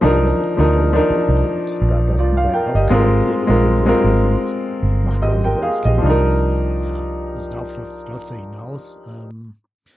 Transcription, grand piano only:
0.01 0.48 F3 medium
0.01 0.48 D4 medium
0.01 0.49 D#4 medium
0.01 0.49 A#4 medium
0.57 0.87 F3 medium
0.57 0.87 D4 medium
0.57 0.88 D#4 medium
0.57 0.88 A#4 medium
0.93 2.13 F3 medium
0.93 2.13 D4 medium
0.93 2.14 D#4 medium
0.93 1.83 A#4 medium
2.19 2.37 F4 medium
2.19 2.37 D5 medium
2.37 2.53 F5 medium
2.53 2.73 A#4 medium
2.53 2.73 G5 medium
2.75 3.10 G4 medium
2.75 3.10 D#5 medium
2.90 3.38 G#3 medium
2.90 3.39 C4 medium
2.90 3.39 F4 medium
2.90 3.40 A#4 medium
3.47 3.79 G#3 medium
3.47 3.80 C4 medium
3.47 3.81 F4 medium
3.47 3.81 A#4 medium
3.86 5.16 G#3 medium
3.86 5.17 C4 medium
3.86 5.18 F4 medium
3.86 5.18 A#4 medium
5.22 5.43 G4 soft
5.22 5.43 D#5 medium
5.44 5.62 A#4 medium
5.44 5.62 G5 medium
5.62 5.84 G#4 medium
5.62 5.83 F5 medium
5.85 6.24 G4 soft
5.85 6.24 D#5 medium
5.98 9.31 F3 medium
5.98 9.31 D4 medium
6.06 9.31 D#4 medium
6.06 9.31 A#4 medium

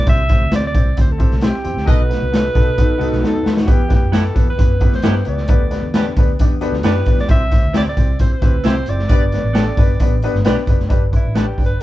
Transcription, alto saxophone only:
0.10 0.51 E5 loud
0.56 0.65 D5 loud
0.67 0.97 D5 loud
1.01 1.13 C5 medium
1.12 1.47 A4 medium
1.45 1.92 G4 loud
1.91 3.28 B4 loud
3.26 3.59 A4 medium
3.62 3.73 F#4 medium
3.71 3.93 G4 loud
3.95 4.14 G4 medium
4.16 4.47 A4 medium
4.50 4.91 B4 medium
4.95 5.25 C5 medium
5.28 6.13 D5 medium
6.86 7.16 B4 loud
7.21 7.30 D5 medium
7.31 7.72 E5 loud
7.77 7.82 D5 loud
7.89 8.19 D5 medium
8.21 8.34 C5 medium
8.33 8.69 B4 medium
8.67 8.91 C5 loud
8.90 10.69 D5 medium
11.16 11.40 E4 medium
11.38 11.65 G4 medium
11.66 11.82 B4 loud

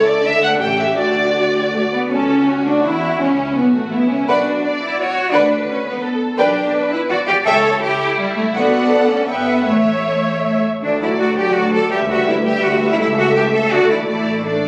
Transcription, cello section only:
0.00 0.22 C#3 soft
0.24 0.60 D3 medium
0.60 0.98 A2 medium
0.97 1.73 D3 soft
1.74 1.82 A3 medium
1.93 2.12 B3 medium
2.12 2.68 C#4 medium
2.67 2.86 D4 medium
2.86 3.22 E4 medium
3.22 3.58 C#4 medium
3.58 3.75 B3 medium
3.76 3.93 A3 medium
3.93 4.11 B3 medium
4.11 4.29 C#4 medium
4.29 4.80 D4 medium
4.81 4.98 E4 medium
4.99 5.33 F#4 medium
5.33 5.69 D4 medium
5.69 5.86 C#4 medium
5.87 6.04 B3 medium
6.39 6.90 D4 medium
6.93 7.00 E4 medium
7.10 7.18 F#4 medium
7.29 7.36 G4 medium
7.46 7.81 A4 medium
7.82 8.18 G4 medium
8.19 8.37 G3 medium
8.37 8.44 A3 medium
8.55 9.09 B3 medium
9.11 9.29 C#4 medium
9.29 9.67 B3 medium
9.68 10.62 A3 medium
10.83 11.00 D4 medium
11.02 11.09 E4 medium
11.19 11.37 F#4 medium
11.37 11.55 G4 medium
11.55 11.73 F#4 medium
11.73 11.91 A4 medium
11.91 11.99 G4 medium
12.10 12.28 F#4 medium
12.28 12.35 E4 medium
12.45 12.63 G4 medium
12.63 12.90 F#4 medium
12.91 12.99 E4 medium
13.00 13.07 E4 medium
13.17 13.35 F#4 medium
13.35 13.43 G4 medium
13.54 13.71 A4 medium
13.72 13.90 F#4 loud
13.90 13.97 E4 medium
14.08 14.45 E4 medium
14.46 14.67 D4 medium

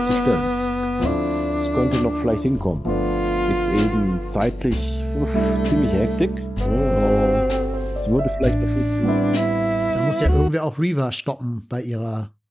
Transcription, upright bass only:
0.00 0.98 F#1 medium
1.02 2.52 D2 medium
2.55 2.83 F#1 soft
2.85 4.67 G1 medium
4.71 6.53 C2 medium
6.56 8.37 G1 medium
8.42 9.91 A1 medium
9.95 muted upright bass stroke soft
10.25 10.49 D2 medium

